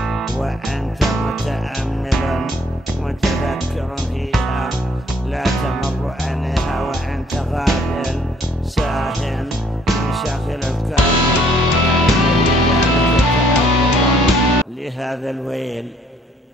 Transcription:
Already playing: picked electric bass A1, clean electric guitar A2 E3 A3
0.27 picked electric bass A1, clean electric guitar A2 E3, closed hi-hat
0.64 picked electric bass A1, clean electric guitar A2 E3, closed hi-hat
1.01 picked electric bass A1, clean electric guitar A2 E3 A3, kick, snare, closed hi-hat
1.38 picked electric bass A1, clean electric guitar E3, closed hi-hat
1.75 picked electric bass A1, closed hi-hat
2.12 picked electric bass E1, clean electric guitar E2 B2 E3, kick, closed hi-hat
2.49 picked electric bass E1, closed hi-hat
2.86 picked electric bass E1, clean electric guitar E2 B2, closed hi-hat
3.23 picked electric bass E1, clean electric guitar E2 B2 E3, kick, snare, closed hi-hat
3.60 picked electric bass E1, clean electric guitar E2 B2, closed hi-hat
3.98 picked electric bass E1, closed hi-hat
4.34 picked electric bass B1, clean electric guitar B2 F#3 B3, kick, closed hi-hat
4.71 picked electric bass B1, clean electric guitar B2 F#3, closed hi-hat
5.08 picked electric bass B1, clean electric guitar B2 F#3, closed hi-hat
5.45 picked electric bass B1, clean electric guitar B2 F#3 B3, kick, snare, closed hi-hat
5.82 picked electric bass B1, clean electric guitar B2 F#3, closed hi-hat
6.19 picked electric bass D#2, closed hi-hat
6.57 picked electric bass E1, clean electric guitar E2 B2 E3, kick, closed hi-hat
6.94 picked electric bass E1, clean electric guitar E2 B2, closed hi-hat
7.30 picked electric bass E1, clean electric guitar E2 B2, closed hi-hat
7.67 picked electric bass E1, clean electric guitar E2 B2 E3, kick, snare, closed hi-hat
8.04 picked electric bass E1, clean electric guitar E2 B2, closed hi-hat
8.41 picked electric bass E1, closed hi-hat
8.77 picked electric bass A1, clean electric guitar A2 E3 A3, kick, closed hi-hat
9.15 picked electric bass A1, clean electric guitar A2 E3, closed hi-hat
9.51 picked electric bass A1, clean electric guitar A2 E3, closed hi-hat
9.87 picked electric bass A1, clean electric guitar A2 E3 A3, kick, snare, closed hi-hat
10.24 picked electric bass A1, clean electric guitar A2 E3, closed hi-hat
10.62 picked electric bass A1, closed hi-hat
10.98 picked electric bass E1, distorted electric guitar E2 B2, overdriven electric guitar E3 G3 B3 E4 G4, string machine G3 B4 E5 B5, lead electric guitar E4 E5, kick, crash
11.35 picked electric bass E1, overdriven electric guitar G3 B3 E4 G4, lead electric guitar F#4 F#5, ride
11.71 picked electric bass E1, overdriven electric guitar E3 G3 B3 E4 G4, lead electric guitar E4 E5, ride
12.08 picked electric bass A1, overdriven electric guitar G3 B3 E4 G4, lead electric guitar G4 G5, kick, snare, ride
12.46 picked electric bass E1, overdriven electric guitar E3 G3 B3 E4 G4, ride
12.82 picked electric bass A#1, overdriven electric guitar G3 B3 E4 G4, lead electric guitar E4, ride
12.87 lead electric guitar E5
13.17 picked electric bass B1, overdriven electric guitar B2 F#3 B3 D4 F#4, string machine F#4 F#5 B5, kick, ride
13.23 lead electric guitar D4 D5
13.56 picked electric bass B1, overdriven electric guitar F#3 B3 D4 F#4, ride
13.60 lead electric guitar B3 B4
13.92 picked electric bass B1, overdriven electric guitar B2 F#3 B3 D4 F#4, lead electric guitar C#4 C#5, ride
14.28 overdriven electric guitar B3 D4 F#4, lead electric guitar D4 D5, kick, snare, ride
14.34 overdriven electric guitar F#3

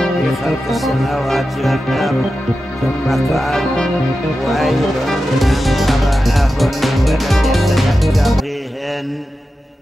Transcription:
Already playing: string section C2 C3 G3 D#4 G4, tonewheel organ F3
0.22 tonewheel organ C3
0.45 tonewheel organ D#3
0.69 tonewheel organ A#3
0.82 tonewheel organ C4
0.93 tonewheel organ C3
1.29 horn section G3 C4 D#4 G4
1.63 tonewheel organ C3, horn section G3 C4 D#4 G4, string section F4, riser
1.87 tonewheel organ C3, horn section G3 C4 D#4 G4
2.00 tonewheel organ G3
2.11 tonewheel organ C3
2.24 tonewheel organ G3
2.47 tonewheel organ A#2
2.82 tonewheel organ C3
3.05 tonewheel organ C3
3.29 tonewheel organ D#3
3.52 horn section G3 C4 D#4 G4
3.65 tonewheel organ C4
3.76 tonewheel organ F3, horn section G3 C4 D#4 G4
3.99 tonewheel organ C3
4.23 tonewheel organ D#3
4.47 tonewheel organ A#3
4.60 tonewheel organ C4
4.70 tonewheel organ C3
4.84 tonewheel organ G3
5.07 horn section G3 C4 D#4 G4
5.31 tonewheel organ C3
5.41 analog synth bass C2, tonewheel organ C3, string section G3 C4 D#4, horn section G3 C4 D#4 G4, kick, closed hi-hat, crash, tambourine, impact
5.55 tambourine
5.65 analog synth bass G1, tonewheel organ C3, horn section G3 C4 D#4 G4, closed hi-hat
5.78 tonewheel organ G3, tambourine
5.88 tonewheel organ C3, snare, clap, closed hi-hat, tambourine
6.02 tonewheel organ G3, tambourine
6.12 closed hi-hat
6.25 tonewheel organ A#2, tambourine
6.36 kick, closed hi-hat, tambourine
6.49 tambourine
6.59 analog synth bass A#1, tonewheel organ C3, closed hi-hat
6.73 tambourine
6.83 tonewheel organ C3, snare, clap, closed hi-hat, tambourine
6.96 kick, tambourine
7.07 tonewheel organ D#3, closed hi-hat
7.20 snare, tambourine
7.30 horn section G3 C4 D#4 G4, kick, closed hi-hat, tambourine
7.43 tonewheel organ C4, closed hi-hat, tambourine
7.54 analog synth bass G1, tonewheel organ F3, horn section G3 C4 D#4 G4, open hi-hat
7.67 tambourine
7.78 tonewheel organ C3, snare, clap, closed hi-hat
7.91 kick, tambourine
8.01 tonewheel organ D#3, closed hi-hat
8.15 kick, tambourine
8.25 tonewheel organ A#3, closed hi-hat, tambourine

